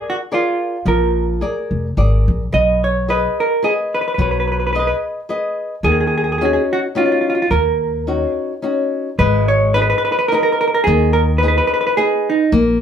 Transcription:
Already playing: G#4 A#4 D5
0.10 F#4
0.32 F4 G#4 A#4 D5
0.85 A#1 F3 A#4
1.41 G#4 A#4 D5
1.71 F1
1.97 G#1 G#4 A#4 D5
2.28 A#1
2.52 B1 B3 D#5
2.84 C#5
3.08 G#4 B4 D#5
3.40 A#4
3.62 G#4 B4 D#5
3.94 B4
4.01 B4
4.08 B4
4.14 B1 B4
4.19 F#3 B4
4.31 B4
4.40 B4
4.47 B4
4.52 B4
4.60 B4
4.67 B4
4.73 G#4 B4 D#5
4.79 B4
4.87 B4
5.29 G#4 B4 D#5
5.83 D#2 D#3 G#4
5.92 G#4
6.00 G#4
6.07 G#4
6.18 G#4
6.24 G#4
6.32 G#4
6.38 C#4 D#4 F#4 G#4
6.45 G#4
6.53 G#4
6.73 F#4
6.95 C#4 D#4 F4 F#4
7.06 F4
7.12 F4
7.21 F4
7.30 F4
7.35 F4
7.42 F4
7.50 D#2 A#3 A#4
8.07 C#4 D#4 F#4
8.62 C#4 D#4 F#4
9.19 G#1 G#3 B4
9.48 C#5
9.74 D#4 G#4 B4
9.82 B4
9.90 B4
9.98 B4
10.05 B4
10.12 B4
10.19 B4
10.28 D#4 G#4 A#4
10.33 A#4 B4
10.43 A#4
10.52 A#4
10.61 A#4
10.68 A#4
10.74 A#4
10.84 D#2 D#3 G#4
11.13 A#4
11.38 B4
11.43 D#4 G#4 B4
11.48 B4
11.58 B4
11.67 B4
11.74 B4
11.81 B4
11.87 B4
11.97 D#4 G#4 B4
12.30 D#4
12.52 A#1 A#3

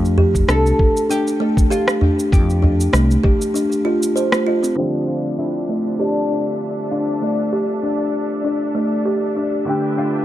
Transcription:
Already playing: F2 A3
0.05 shaker
0.18 G4, udu
0.35 kick, shaker
0.48 C2 D4 A4, cross-stick, shaker
0.66 shaker
0.79 kick
0.97 shaker
1.10 D4 G4, shaker
1.27 shaker
1.40 A3
1.57 kick, shaker
1.70 F4 G4, shaker
1.88 cross-stick, shaker
2.01 D4, udu
2.19 shaker
2.32 F2 G4, kick, udu, shaker
2.50 shaker
2.62 D4, udu
2.81 shaker
2.93 C2 A3, cross-stick, shaker
3.11 shaker
3.24 G4, kick
3.42 shaker
3.54 D4, shaker
3.72 shaker
3.85 F4
4.03 shaker
4.16 C5, shaker
4.32 A3, cross-stick, shaker
4.46 F4
4.63 C4, shaker
4.75 D3 G3 C4 D4 A4 D5 E5
4.79 F3
5.08 F4
5.38 D4 E4
5.69 A3
5.99 D4 G4
6.30 D4
6.91 D4 F4
7.22 A3
7.53 G4
7.83 D4
8.44 D4
8.75 A3
9.05 G4
9.36 D4
9.65 D3 A3 D4 B4 E5 G5
9.69 G4
9.97 D4 F4

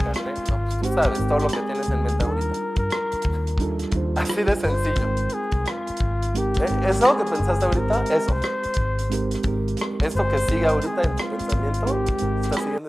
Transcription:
Already playing: G#3 C4 D#4 G#4 A#4 G5
0.00 C2, kick
0.14 F4, cross-stick, closed hi-hat
0.35 muted fingered electric bass stroke, closed hi-hat
0.45 kick, closed hi-hat
0.49 G#1
0.70 closed hi-hat
0.81 G#3 C4 D#4 G4 C5, closed hi-hat
1.02 kick, cross-stick, closed hi-hat
1.15 G#3 C4 D#4 G5, closed hi-hat
1.19 G#1 A#4
1.39 cross-stick, closed hi-hat
1.49 closed hi-hat
1.53 G#4, cross-stick
1.75 closed hi-hat
1.82 closed hi-hat
1.88 D2
2.08 closed hi-hat
2.20 D#2 G3 D4 D#4 F4 A4 A#4, kick, closed hi-hat
2.39 A#4, closed hi-hat
2.54 closed hi-hat
2.76 G2 A#4, kick, closed hi-hat
2.90 cross-stick, closed hi-hat
3.12 muted fingered electric bass stroke, closed hi-hat
3.22 kick, closed hi-hat
3.26 D#2
3.47 closed hi-hat
3.58 G3 D4 D#4 F4, kick, closed hi-hat
3.62 A4
3.79 cross-stick, closed hi-hat
3.91 D#2 G3 D4 D#4, kick, closed hi-hat
3.96 F4 C5
4.16 cross-stick, closed hi-hat
4.25 closed hi-hat
4.29 cross-stick
4.48 kick, closed hi-hat
4.59 open hi-hat
4.64 G1 C5
4.84 closed hi-hat
4.96 G#1 G#3 C4 D#4 A#4 G5, kick, closed hi-hat
5.17 closed hi-hat
5.29 closed hi-hat
5.33 G#4
5.51 C2, kick, closed hi-hat
5.65 F4, cross-stick, closed hi-hat
5.87 muted fingered electric bass stroke, closed hi-hat
5.97 kick, closed hi-hat
6.02 G#1
6.22 closed hi-hat
6.34 G#3 C4 D#4 G4 A#4, closed hi-hat
6.38 G4
6.54 kick, cross-stick, closed hi-hat
6.67 G#1 G#3 C4 D#4, closed hi-hat
6.71 A#4 G5
6.92 cross-stick, closed hi-hat
7.01 closed hi-hat
7.05 G#4, cross-stick
7.26 closed hi-hat
7.35 closed hi-hat
7.40 G1
7.60 closed hi-hat
7.72 G#1 G#3 C4 D#4 G4 C5, kick, closed hi-hat
7.77 A#4
7.93 closed hi-hat
8.06 closed hi-hat
8.28 C2, kick, closed hi-hat
8.32 C5
8.42 cross-stick, closed hi-hat
8.63 muted fingered electric bass stroke, closed hi-hat
8.74 kick, closed hi-hat
8.78 G#1
8.98 closed hi-hat
9.10 G#3 C4 D#4 G4 A#4, closed hi-hat
9.31 cross-stick, closed hi-hat
9.43 G#1 G#3 C4 D#4 G4, kick, closed hi-hat
9.48 A#4
9.68 closed hi-hat
9.77 closed hi-hat
9.81 cross-stick
10.00 kick, closed hi-hat
10.11 G1, closed hi-hat
10.17 C5
10.37 closed hi-hat
10.48 G#1 G#3 C4 D#4 A4 G5, kick, closed hi-hat
10.58 A#4
10.69 closed hi-hat
10.81 closed hi-hat
10.86 G#4
11.03 C2, kick, closed hi-hat
11.17 cross-stick, closed hi-hat
11.22 F4
11.39 muted fingered electric bass stroke, closed hi-hat
11.49 kick, closed hi-hat
11.54 G#1
11.74 closed hi-hat
11.85 G#3 C4 D#4 G4 A#4, closed hi-hat
11.91 G4
12.06 kick, closed hi-hat
12.18 G#1 G#3 C4 D#4 G5, closed hi-hat
12.23 A#4
12.43 cross-stick, closed hi-hat
12.52 closed hi-hat
12.57 G#4, cross-stick

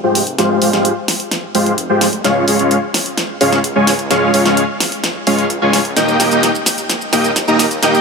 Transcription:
0.03 F1 G#3 F4 G4 C5 G5
0.15 open hi-hat
0.27 closed hi-hat
0.38 F1 G#3 F4 G4 C5 F5, snare, closed hi-hat
0.62 F1 G#3 F4 G4 C5 F5, open hi-hat
0.73 F1 G#3 F4 G4 C5 F5, snare, closed hi-hat
0.85 closed hi-hat
1.08 snare, open hi-hat
1.20 closed hi-hat
1.31 snare, closed hi-hat
1.55 F1 G#3 F4 G4 C5 F5, open hi-hat
1.66 closed hi-hat
1.78 closed hi-hat
1.89 F1 G#3 F4 G4 C5 G5
2.01 snare, open hi-hat
2.13 closed hi-hat
2.24 C#2 G#3 C#4 F4 C#5 F5, snare, closed hi-hat
2.48 C#2 G#3 C#4 F4 C#5 F5, open hi-hat
2.59 C#2 G#3 C#4 F4 C#5 F5, closed hi-hat
2.71 closed hi-hat
2.94 snare, open hi-hat
3.06 closed hi-hat
3.18 snare, closed hi-hat
3.41 C#2 G#3 C#4 F4 C#5 F5, open hi-hat
3.52 snare, closed hi-hat
3.64 closed hi-hat
3.75 C#2 G#3 C#4 F4 C#5 G#5
3.87 snare, open hi-hat
3.99 closed hi-hat
4.10 C#2 G#3 C#4 F4 C#5 F5, snare, closed hi-hat
4.34 C#2 G#3 C#4 F4 C#5 F5, open hi-hat
4.45 C#2 G#3 C#4 F4 C#5 F5, snare, closed hi-hat
4.57 closed hi-hat
4.80 snare, open hi-hat
4.92 closed hi-hat
5.04 snare, closed hi-hat
5.27 C#2 G#3 C#4 F4 C#5 F5, open hi-hat
5.39 closed hi-hat
5.50 closed hi-hat
5.62 C#2 G#3 C#4 F4 C#5 G#5
5.73 snare, open hi-hat
5.85 closed hi-hat
5.96 D#2 A#3 D#4 G4 D#5 G5, snare, closed hi-hat, shaker
6.08 shaker
6.20 D#2 A#3 D#4 G4 D#5 G5, snare, open hi-hat, shaker
6.31 D#2 A#3 D#4 G4 D#5 G5, closed hi-hat, shaker
6.43 snare, closed hi-hat, shaker
6.55 shaker
6.66 snare, open hi-hat, shaker
6.78 closed hi-hat, shaker
6.90 snare, closed hi-hat, shaker
7.01 shaker
7.13 D#2 A#3 D#4 G4 D#5 G5, snare, open hi-hat, shaker
7.24 closed hi-hat, shaker
7.36 snare, closed hi-hat, shaker
7.48 D#2 A#3 D#4 G4 D#5 A#5, shaker
7.59 snare, open hi-hat, shaker
7.71 closed hi-hat, shaker
7.83 D#2 A#3 D#4 G4 D#5 G5, snare, closed hi-hat, shaker
7.95 shaker

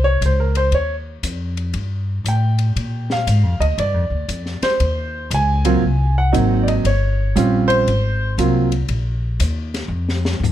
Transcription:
Already playing: C2
0.04 C#5
0.21 C#2, kick, hi-hat pedal, ride
0.26 C5
0.40 A#4
0.55 C5, ride
0.72 D#2 C#5, kick, ride
1.23 F2, kick, hi-hat pedal, ride
1.57 ride
1.74 G2, kick, ride
2.24 A2, kick, hi-hat pedal, ride
2.28 G5
2.58 ride
2.76 A#2, kick, ride
3.10 F5, snare
3.27 G#2, kick, hi-hat pedal, ride
3.43 F2
3.60 D2 D#5, ride
3.78 G2 D5, kick, ride
3.94 F2
4.10 D2
4.28 F2, kick, hi-hat pedal, ride
4.46 snare
4.62 C5, muted upright bass stroke, snare, ride
4.80 D#2, kick, ride
5.30 C#2 G#5, kick, hi-hat pedal, ride
5.65 F#3 A#3 C4 F4, ride
5.82 C2, kick
6.18 F#5
6.32 G#1 F#3 A#3 C4 D#4, kick, hi-hat pedal, ride
6.63 D5
6.68 D#5, ride
6.84 G1 C#5, kick, ride
7.35 A#1 G3 C4 C#4 F4, kick, hi-hat pedal, ride
7.68 C5, ride
7.86 G#1, kick, ride
8.38 C2 F#3 A#3 C4 F4, kick, hi-hat pedal, ride
8.72 ride
8.88 A#1, kick, ride
9.40 D#2, kick, hi-hat pedal, ride
9.74 snare, ride
9.88 F2
10.09 snare
10.25 snare
10.40 D2, floor tom, hi-hat pedal

